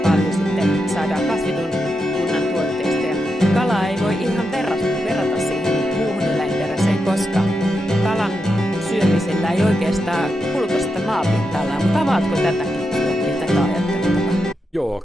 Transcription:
\new Staff \with { instrumentName = "Steel-string acoustic guitar" } { \time 4/4 \key d \mixolydian \tempo 4 = 214 <g, d f g b g'>8 <f g b g'>8 <f g b g'>8 <f g b g'>8 <g, d f g b g'>8 <f g b g'>8 <f g b g'>8 <f g b g'>8 | <d a c' fis'>8 <a c' fis'>8 <d a c' fis'>8 <a c' fis'>8 <d a c' fis'>8 <a c' fis'>8 <d a c' fis'>8 <a c' fis'>8 | <d a c' fis'>8 <a c' fis'>8 <d a c' fis'>8 <a c' fis'>8 <d a c' fis'>8 <a c' fis'>8 <d a c' fis'>8 <a c' fis'>8 | <g, d f g b g'>8 <f g b g'>8 <f g b g'>8 <f g b g'>8 <g, d f g b g'>8 <f g b g'>8 <f g b g'>8 <f g b g'>8 |
<d a c' fis'>8 <a c' fis'>8 <d a c' fis'>8 <a c' fis'>8 <d a c' fis'>8 <a c' fis'>8 <d a c' fis'>8 <a c' fis'>8 | <d a c' fis'>8 <a c' fis'>8 <d a c' fis'>8 <a c' fis'>8 <d a c' fis'>8 <a c' fis'>8 <d a c' fis'>8 <a c' fis'>8 | <a, e g cis' g'>8 <g cis' g'>8 <e g cis' g'>8 <g cis' g'>8 <a, e g cis' g'>8 <g cis' g'>8 <e g cis' g'>8 <g cis' g'>8 | <a, e g cis' g'>8 <g cis' g'>8 <e g cis' g'>8 <g cis' g'>8 <a, e g cis' g'>8 <g cis' g'>8 <e g cis' g'>8 <g cis' g'>8 |
<g, d f g b g'>8 <f g b g'>8 <f g b g'>8 <f g b g'>8 <g, d f g b g'>8 <f g b g'>8 <f g b g'>8 <f g b g'>8 | <d a c' fis'>8 <a c' fis'>8 <d a c' fis'>8 <a c' fis'>8 <d a c' fis'>8 <a c' fis'>8 <d a c' fis'>8 <a c' fis'>8 | <a, e g cis' e'>8 <g cis' e'>8 <e g cis' e'>8 <g cis' e'>8 <a, e g cis' e'>8 <g cis' e'>8 <e g cis' e'>8 <g cis' e'>8 | <d a c' fis'>8 <a c' fis'>8 <d a c' fis'>8 <a c' fis'>8 <d a c' fis'>8 <a c' fis'>8 <d a c' fis'>8 <a c' fis'>8 |
<g, d f g b g'>8 <f g b g'>8 <f g b g'>8 <f g b g'>8 <g, d f g b g'>8 <f g b g'>8 <f g b g'>8 <f g b g'>8 | }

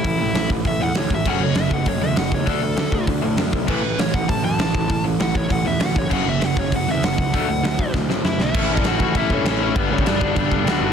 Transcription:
<<
  \new Staff \with { instrumentName = "Overdriven electric guitar" } { \time 4/4 \key a \major \tempo 4 = 198 e'4. r8 e''8 fis''8 cis''8 e''8 | fis''8 cis''8 e''8 fis''8 cis''8 e''8 fis''8 cis''8 | a'2 r2 | b'4 cis''8 fis''8 a''8 a''4.~ |
a''8 r8 fis''8 cis''8 fis''8 e''8 fis''8 cis''8 | fis''8 e''8 fis''8 cis''8 fis''8 e''8 fis''4~ | fis''2 r4 <e' e''>8 <e' e''>8~ | \key a \mixolydian <e' e''>4 <fis' fis''>4 <e' e''>8 <cis' cis''>4 <cis' cis''>8 |
<b b'>8 <cis' cis''>8 <d' d''>2 <fis' fis''>4 | }
  \new Staff \with { instrumentName = "Overdriven electric guitar" } { \clef bass \time 4/4 \key a \major <a, e>8 <a, e>8 <a, e>8 <a, e>8 <a, e>8 <a, e>8 <a, e>8 <a, e>8 | <fis a cis'>8 <fis a>8 <fis a>8 <fis a>8 <fis a>8 <fis a>8 <fis a>8 <fis a>8 | <d a d'>8 <d a>8 <d a>8 <d a>8 <d a>8 <d a>8 <d a>8 <d a>8 | <a, e a>8 <a, e>8 <a, e>8 <a, e>8 <a, e>8 <a, e>8 <a, e>8 <a, e>8 |
<a, e>8 <a, e>8 <a, e>8 <a, e>8 <a, e>8 <a, e>8 <a, e>8 <a, e>8 | <fis, cis fis>8 <fis, cis>8 <fis, cis>8 <fis, cis>8 <fis, cis>8 <fis, cis>8 <fis, cis>8 <fis, cis>8 | <d fis a>8 <d fis>8 <d fis>8 <d fis>8 <d fis>8 <d fis>8 <d fis>8 <d fis>8 | \key a \mixolydian <a, e a cis' e' a'>8 <a, e a cis' e' a'>8 <a, e a cis' e' a'>8 <a, e a cis' e' a'>8 <a, e a cis' e' a'>8 <a, e a cis' e' a'>8 <a, e a cis' e' a'>8 <a, e a cis' e' a'>8 |
<g, d g b d'>8 <g, d g b d'>8 <g, d g b d'>8 <g, d g b d'>8 <g, d g b d'>8 <g, d g b d'>8 <g, d g b d'>8 <g, d g b d'>8 | }
  \new Staff \with { instrumentName = "Overdriven electric guitar" } { \clef bass \time 4/4 \key a \major <a, e>8 <a, e>8 <a, e>8 <a, e>8 <a, e>8 <a, e>8 <a, e>8 <a, e>8 | <fis, cis fis>8 <fis, cis>8 <fis, cis>8 <fis, cis>8 <fis, cis>8 <fis, cis>8 <fis, cis>8 <fis, cis>8 | <d a d'>8 <d a>8 <d a>8 <d a>8 <d a>8 <d a>8 <d a>8 <d a>8 | <a, e a>8 <a, e>8 <a, e>8 <a, e>8 <a, e>8 <a, e>8 <a, e>8 <a, e>8 |
<a, e>8 <a, e>8 <a, e>8 <a, e>8 <a, e>8 <a, e>8 <a, e>8 <a, e>8 | <fis, cis fis>8 <fis, cis>8 <fis, cis>8 <fis, cis>8 <fis, cis>8 <fis, cis>8 <fis, cis>8 <fis, cis>8 | <d a d'>8 <d a>8 <d a>8 <d a>8 <d a>8 <d a>8 <d a>8 <d a>8 | \key a \mixolydian <a, e a>8 <a, e a>8 <a, e a>8 <a, e a>8 <a, e a>8 <a, e a>8 <a, e a>8 <a, e a>8 |
<g, d g>8 <g, d g>8 <g, d g>8 <g, d g>8 <g, d g>8 <g, d g>8 <g, d g>8 <g, d g>8 | }
  \new Staff \with { instrumentName = "Picked electric bass" } { \clef bass \time 4/4 \key a \major a,,8 a,,8 a,,8 a,,8 a,,8 e,8 d,8 gis,,8 | fis,,8 fis,,8 fis,,8 fis,,8 fis,,8 e,8 fis,,8 e,8 | d,8 d,8 d,8 d,8 d,8 a,8 fis,8 b,,8 | a,,8 a,,8 a,,8 a,,8 a,,8 fis,8 a,,8 a,,8 |
a,,8 a,,8 a,,8 a,,8 a,,8 e,8 d,8 fis,,8 | fis,,8 fis,,8 fis,,8 fis,,8 fis,,8 e,8 fis,,8 cis,8 | d,8 d,8 d,8 d,8 d,8 a,8 fis,8 b,,8 | \key a \mixolydian a,,8 a,,8 a,,8 a,,8 a,,8 g,8 a,,4 |
g,,8 g,,8 g,,8 g,,8 g,,8 g,,8 d,8 g,,8 | }
  \new DrumStaff \with { instrumentName = "Drums" } \drummode { \time 4/4 <hho bd>4 <hho sn>8 bd8 <hho bd>4 <hho sn>8 bd8 | <cymc bd>4 <hho sn>8 bd8 <hho bd>4 <hho sn>8 bd8 | <hho bd>4 <hho sn>8 bd8 <hho bd>4 <hho sn>8 bd8 | <cymc bd>4 <hho sn>8 bd8 <hho bd>4 <hho sn>8 bd8 |
<hho bd>4 <hho sn>8 bd8 <hho bd>4 <hho sn>8 bd8 | <cymc bd>4 <hho sn>8 bd8 <hho bd>4 <hho sn>8 bd8 | <hho bd>4 <hho sn>8 bd8 <bd sn>8 sn8 sn8 sn8 | <cymc bd>8. bd16 <cymc sn>8 bd8 <cymc bd>8 bd8 <cymc sn>4 |
<cymc bd>8. bd16 <cymc sn>8 bd8 <cymc bd>8 bd8 <cymc sn>4 | }
>>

